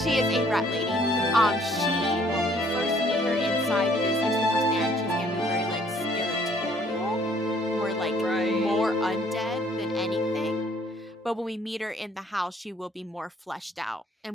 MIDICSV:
0, 0, Header, 1, 5, 480
1, 0, Start_track
1, 0, Key_signature, 0, "minor"
1, 0, Tempo, 555556
1, 53, Time_signature, 6, 3, 24, 8
1, 3412, Tempo, 579151
1, 4852, Tempo, 634921
1, 9276, End_track
2, 0, Start_track
2, 0, Title_t, "Violin section"
2, 0, Program_c, 0, 48
2, 52, Note_on_c, 0, 76, 57
2, 279, Note_off_c, 0, 76, 0
2, 295, Note_on_c, 0, 74, 46
2, 364, Note_off_c, 0, 74, 0
2, 543, Note_on_c, 0, 76, 52
2, 779, Note_off_c, 0, 76, 0
2, 783, Note_on_c, 0, 81, 64
2, 1256, Note_off_c, 0, 81, 0
2, 1272, Note_on_c, 0, 79, 50
2, 1509, Note_off_c, 0, 79, 0
2, 1512, Note_on_c, 0, 81, 64
2, 1745, Note_off_c, 0, 81, 0
2, 1757, Note_on_c, 0, 79, 49
2, 1826, Note_off_c, 0, 79, 0
2, 1986, Note_on_c, 0, 77, 51
2, 2220, Note_off_c, 0, 77, 0
2, 2225, Note_on_c, 0, 76, 60
2, 2689, Note_off_c, 0, 76, 0
2, 2701, Note_on_c, 0, 74, 54
2, 2931, Note_on_c, 0, 76, 61
2, 2936, Note_off_c, 0, 74, 0
2, 3170, Note_on_c, 0, 74, 53
2, 3171, Note_off_c, 0, 76, 0
2, 3407, Note_off_c, 0, 74, 0
2, 3413, Note_on_c, 0, 76, 58
2, 3645, Note_off_c, 0, 76, 0
2, 3645, Note_on_c, 0, 81, 62
2, 4117, Note_off_c, 0, 81, 0
2, 4121, Note_on_c, 0, 79, 54
2, 4187, Note_off_c, 0, 79, 0
2, 4366, Note_on_c, 0, 81, 58
2, 4433, Note_off_c, 0, 81, 0
2, 4610, Note_on_c, 0, 79, 53
2, 4851, Note_off_c, 0, 79, 0
2, 4860, Note_on_c, 0, 77, 48
2, 4920, Note_off_c, 0, 77, 0
2, 5089, Note_on_c, 0, 76, 50
2, 5557, Note_off_c, 0, 76, 0
2, 5571, Note_on_c, 0, 74, 40
2, 5809, Note_on_c, 0, 72, 42
2, 5811, Note_off_c, 0, 74, 0
2, 8532, Note_off_c, 0, 72, 0
2, 9276, End_track
3, 0, Start_track
3, 0, Title_t, "Violin section"
3, 0, Program_c, 1, 48
3, 53, Note_on_c, 1, 64, 41
3, 53, Note_on_c, 1, 72, 39
3, 279, Note_off_c, 1, 64, 0
3, 279, Note_off_c, 1, 72, 0
3, 296, Note_on_c, 1, 69, 36
3, 298, Note_on_c, 1, 76, 37
3, 538, Note_on_c, 1, 72, 32
3, 539, Note_off_c, 1, 69, 0
3, 540, Note_off_c, 1, 76, 0
3, 541, Note_on_c, 1, 64, 35
3, 781, Note_off_c, 1, 72, 0
3, 781, Note_on_c, 1, 67, 38
3, 782, Note_on_c, 1, 76, 36
3, 783, Note_off_c, 1, 64, 0
3, 1006, Note_off_c, 1, 67, 0
3, 1007, Note_off_c, 1, 76, 0
3, 1026, Note_on_c, 1, 71, 35
3, 1027, Note_on_c, 1, 79, 34
3, 1262, Note_on_c, 1, 67, 36
3, 1266, Note_off_c, 1, 71, 0
3, 1266, Note_on_c, 1, 76, 36
3, 1267, Note_off_c, 1, 79, 0
3, 1505, Note_off_c, 1, 67, 0
3, 1505, Note_on_c, 1, 74, 38
3, 1506, Note_off_c, 1, 76, 0
3, 1506, Note_on_c, 1, 65, 36
3, 1729, Note_off_c, 1, 65, 0
3, 1729, Note_off_c, 1, 74, 0
3, 1744, Note_on_c, 1, 69, 35
3, 1744, Note_on_c, 1, 77, 35
3, 1985, Note_off_c, 1, 69, 0
3, 1985, Note_off_c, 1, 77, 0
3, 1988, Note_on_c, 1, 65, 33
3, 1989, Note_on_c, 1, 74, 32
3, 2208, Note_off_c, 1, 74, 0
3, 2218, Note_on_c, 1, 74, 36
3, 2219, Note_on_c, 1, 71, 36
3, 2226, Note_off_c, 1, 65, 0
3, 2442, Note_off_c, 1, 74, 0
3, 2443, Note_off_c, 1, 71, 0
3, 2457, Note_on_c, 1, 68, 35
3, 2459, Note_on_c, 1, 76, 35
3, 2693, Note_on_c, 1, 74, 35
3, 2695, Note_off_c, 1, 68, 0
3, 2695, Note_on_c, 1, 71, 35
3, 2696, Note_off_c, 1, 76, 0
3, 2929, Note_on_c, 1, 72, 36
3, 2930, Note_off_c, 1, 72, 0
3, 2930, Note_on_c, 1, 72, 40
3, 2932, Note_off_c, 1, 74, 0
3, 2933, Note_off_c, 1, 71, 0
3, 3154, Note_off_c, 1, 72, 0
3, 3164, Note_on_c, 1, 76, 38
3, 3168, Note_on_c, 1, 69, 37
3, 3408, Note_off_c, 1, 76, 0
3, 3410, Note_off_c, 1, 69, 0
3, 3414, Note_on_c, 1, 72, 32
3, 3416, Note_off_c, 1, 72, 0
3, 3416, Note_on_c, 1, 72, 35
3, 3645, Note_on_c, 1, 69, 40
3, 3646, Note_off_c, 1, 72, 0
3, 3646, Note_on_c, 1, 76, 38
3, 3879, Note_off_c, 1, 69, 0
3, 3880, Note_off_c, 1, 76, 0
3, 3880, Note_on_c, 1, 72, 33
3, 3882, Note_off_c, 1, 72, 0
3, 3882, Note_on_c, 1, 72, 37
3, 4102, Note_off_c, 1, 72, 0
3, 4116, Note_on_c, 1, 69, 37
3, 4117, Note_on_c, 1, 76, 35
3, 4358, Note_off_c, 1, 69, 0
3, 4359, Note_off_c, 1, 76, 0
3, 4361, Note_on_c, 1, 65, 39
3, 4361, Note_on_c, 1, 74, 36
3, 4588, Note_off_c, 1, 65, 0
3, 4588, Note_off_c, 1, 74, 0
3, 4608, Note_on_c, 1, 77, 35
3, 4609, Note_on_c, 1, 69, 35
3, 4852, Note_on_c, 1, 65, 31
3, 4855, Note_off_c, 1, 69, 0
3, 4855, Note_off_c, 1, 77, 0
3, 4856, Note_on_c, 1, 74, 31
3, 5084, Note_off_c, 1, 65, 0
3, 5086, Note_off_c, 1, 74, 0
3, 5086, Note_on_c, 1, 69, 33
3, 5086, Note_on_c, 1, 77, 33
3, 5321, Note_off_c, 1, 69, 0
3, 5322, Note_off_c, 1, 77, 0
3, 5325, Note_on_c, 1, 65, 30
3, 5327, Note_on_c, 1, 74, 29
3, 5549, Note_off_c, 1, 65, 0
3, 5550, Note_off_c, 1, 74, 0
3, 5564, Note_on_c, 1, 69, 28
3, 5564, Note_on_c, 1, 77, 28
3, 5797, Note_off_c, 1, 69, 0
3, 5805, Note_on_c, 1, 72, 32
3, 5806, Note_on_c, 1, 69, 33
3, 5808, Note_off_c, 1, 77, 0
3, 8528, Note_off_c, 1, 72, 0
3, 8529, Note_off_c, 1, 69, 0
3, 9276, End_track
4, 0, Start_track
4, 0, Title_t, "Viola section"
4, 0, Program_c, 2, 48
4, 55, Note_on_c, 2, 60, 39
4, 56, Note_on_c, 2, 57, 38
4, 280, Note_off_c, 2, 60, 0
4, 281, Note_off_c, 2, 57, 0
4, 300, Note_on_c, 2, 57, 36
4, 303, Note_on_c, 2, 52, 37
4, 533, Note_off_c, 2, 57, 0
4, 541, Note_on_c, 2, 60, 34
4, 543, Note_off_c, 2, 52, 0
4, 543, Note_on_c, 2, 57, 36
4, 783, Note_off_c, 2, 60, 0
4, 784, Note_off_c, 2, 57, 0
4, 786, Note_on_c, 2, 55, 35
4, 787, Note_on_c, 2, 59, 39
4, 1009, Note_off_c, 2, 55, 0
4, 1010, Note_off_c, 2, 59, 0
4, 1025, Note_on_c, 2, 55, 32
4, 1026, Note_on_c, 2, 52, 32
4, 1254, Note_off_c, 2, 55, 0
4, 1264, Note_on_c, 2, 55, 31
4, 1266, Note_off_c, 2, 52, 0
4, 1266, Note_on_c, 2, 59, 31
4, 1502, Note_on_c, 2, 53, 39
4, 1504, Note_on_c, 2, 62, 38
4, 1506, Note_off_c, 2, 55, 0
4, 1506, Note_off_c, 2, 59, 0
4, 1727, Note_off_c, 2, 53, 0
4, 1729, Note_off_c, 2, 62, 0
4, 1746, Note_on_c, 2, 57, 35
4, 1747, Note_on_c, 2, 65, 37
4, 1982, Note_on_c, 2, 53, 36
4, 1984, Note_on_c, 2, 62, 36
4, 1986, Note_off_c, 2, 57, 0
4, 1986, Note_off_c, 2, 65, 0
4, 2222, Note_on_c, 2, 64, 36
4, 2223, Note_off_c, 2, 53, 0
4, 2224, Note_off_c, 2, 62, 0
4, 2225, Note_on_c, 2, 56, 40
4, 2444, Note_off_c, 2, 64, 0
4, 2446, Note_off_c, 2, 56, 0
4, 2466, Note_on_c, 2, 59, 35
4, 2466, Note_on_c, 2, 62, 33
4, 2700, Note_off_c, 2, 59, 0
4, 2700, Note_off_c, 2, 62, 0
4, 2702, Note_on_c, 2, 64, 35
4, 2703, Note_on_c, 2, 56, 32
4, 2929, Note_off_c, 2, 64, 0
4, 2937, Note_off_c, 2, 56, 0
4, 2939, Note_on_c, 2, 64, 39
4, 2941, Note_on_c, 2, 60, 39
4, 3158, Note_off_c, 2, 64, 0
4, 3159, Note_off_c, 2, 60, 0
4, 3177, Note_on_c, 2, 57, 36
4, 3178, Note_on_c, 2, 60, 35
4, 3403, Note_off_c, 2, 60, 0
4, 3413, Note_on_c, 2, 60, 35
4, 3414, Note_on_c, 2, 64, 38
4, 3415, Note_off_c, 2, 57, 0
4, 3635, Note_off_c, 2, 60, 0
4, 3644, Note_on_c, 2, 57, 39
4, 3645, Note_off_c, 2, 64, 0
4, 3645, Note_on_c, 2, 60, 38
4, 3870, Note_off_c, 2, 60, 0
4, 3879, Note_off_c, 2, 57, 0
4, 3880, Note_on_c, 2, 60, 35
4, 3881, Note_on_c, 2, 64, 35
4, 4101, Note_off_c, 2, 60, 0
4, 4101, Note_off_c, 2, 64, 0
4, 4118, Note_on_c, 2, 57, 36
4, 4119, Note_on_c, 2, 60, 36
4, 4359, Note_off_c, 2, 57, 0
4, 4360, Note_off_c, 2, 60, 0
4, 4360, Note_on_c, 2, 53, 37
4, 4362, Note_on_c, 2, 65, 39
4, 4587, Note_off_c, 2, 53, 0
4, 4589, Note_off_c, 2, 65, 0
4, 4602, Note_on_c, 2, 57, 35
4, 4604, Note_on_c, 2, 62, 35
4, 4852, Note_on_c, 2, 53, 32
4, 4852, Note_on_c, 2, 65, 33
4, 4853, Note_off_c, 2, 57, 0
4, 4853, Note_off_c, 2, 62, 0
4, 5084, Note_off_c, 2, 53, 0
4, 5084, Note_off_c, 2, 65, 0
4, 5084, Note_on_c, 2, 62, 33
4, 5085, Note_on_c, 2, 57, 33
4, 5317, Note_on_c, 2, 53, 29
4, 5317, Note_on_c, 2, 65, 27
4, 5321, Note_off_c, 2, 57, 0
4, 5321, Note_off_c, 2, 62, 0
4, 5545, Note_off_c, 2, 53, 0
4, 5545, Note_off_c, 2, 65, 0
4, 5559, Note_on_c, 2, 62, 28
4, 5561, Note_on_c, 2, 57, 26
4, 5795, Note_off_c, 2, 57, 0
4, 5804, Note_on_c, 2, 57, 32
4, 5805, Note_off_c, 2, 62, 0
4, 5806, Note_on_c, 2, 64, 33
4, 8527, Note_off_c, 2, 57, 0
4, 8529, Note_off_c, 2, 64, 0
4, 9276, End_track
5, 0, Start_track
5, 0, Title_t, "Cello section"
5, 0, Program_c, 3, 48
5, 51, Note_on_c, 3, 45, 45
5, 747, Note_off_c, 3, 45, 0
5, 780, Note_on_c, 3, 43, 44
5, 1490, Note_off_c, 3, 43, 0
5, 1503, Note_on_c, 3, 41, 44
5, 2223, Note_off_c, 3, 41, 0
5, 2226, Note_on_c, 3, 40, 42
5, 2934, Note_on_c, 3, 45, 46
5, 2935, Note_off_c, 3, 40, 0
5, 5603, Note_off_c, 3, 45, 0
5, 5805, Note_on_c, 3, 45, 36
5, 8528, Note_off_c, 3, 45, 0
5, 9276, End_track
0, 0, End_of_file